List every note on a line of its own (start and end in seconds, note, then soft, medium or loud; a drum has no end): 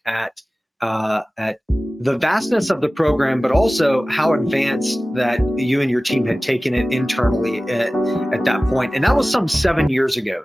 1.69 1.88 A3 medium
1.69 1.88 C#4 medium
1.69 1.89 E4 medium
1.69 1.89 F#4 medium
1.69 kick loud
1.69 closed hi-hat medium
2.16 closed hi-hat medium
2.40 2.50 A3 medium
2.40 2.51 C#4 medium
2.40 2.51 E4 medium
2.40 2.51 F#4 medium
2.62 snare loud
2.62 closed hi-hat medium
3.07 3.48 A3 medium
3.07 3.49 C#4 medium
3.07 3.49 E4 medium
3.07 3.49 F#4 medium
3.07 kick medium
3.07 closed hi-hat medium
3.53 4.19 A3 medium
3.53 4.19 C#4 medium
3.53 4.19 E4 medium
3.53 4.19 F#4 medium
3.53 kick loud
3.53 closed hi-hat medium
4.00 closed hi-hat medium
4.24 4.65 A3 medium
4.24 4.65 C#4 medium
4.24 4.65 E4 medium
4.24 4.66 F#4 loud
4.46 snare loud
4.46 closed hi-hat medium
4.71 5.33 A3 medium
4.71 5.33 B3 medium
4.71 5.34 D4 medium
4.71 5.34 F#4 medium
4.93 closed hi-hat medium
5.38 5.58 A3 medium
5.38 5.58 B3 medium
5.38 5.58 D4 medium
5.38 5.58 F#4 medium
5.38 kick loud
5.38 closed hi-hat medium
5.64 snare soft
5.85 closed hi-hat medium
6.09 6.20 A3 medium
6.09 6.20 B3 medium
6.09 6.20 D4 medium
6.09 6.20 F#4 medium
6.31 snare loud
6.31 closed hi-hat medium
6.76 7.18 A3 medium
6.76 7.18 B3 medium
6.76 7.18 D4 medium
6.76 7.18 F#4 medium
6.76 kick medium
6.76 closed hi-hat medium
7.22 7.88 G3 medium
7.22 7.88 B3 medium
7.22 7.88 D4 medium
7.22 7.88 F#4 medium
7.22 kick loud
7.22 closed hi-hat medium
7.69 closed hi-hat medium
7.93 8.34 G3 medium
7.93 8.34 B3 medium
7.93 8.34 D4 medium
7.93 8.35 F#4 loud
8.15 snare loud
8.15 closed hi-hat medium
8.39 9.02 G3 medium
8.39 9.02 B3 medium
8.39 9.03 D4 medium
8.39 9.03 F#4 medium
8.62 kick loud
8.62 closed hi-hat medium
9.07 9.27 A3 medium
9.07 9.27 C#4 medium
9.07 9.27 E4 medium
9.07 9.27 F#4 medium
9.07 kick loud
9.07 closed hi-hat medium
9.54 9.69 D1 loud
9.54 closed hi-hat medium
9.78 9.87 D2 medium
9.78 9.87 A3 medium
9.78 9.87 C#4 medium
9.78 9.87 E4 medium
9.78 9.87 F#4 loud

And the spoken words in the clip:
at uh, at the vastness of the program, but also how advanced that you and your team had taken it internally at, at that point. And that was some seven years ago.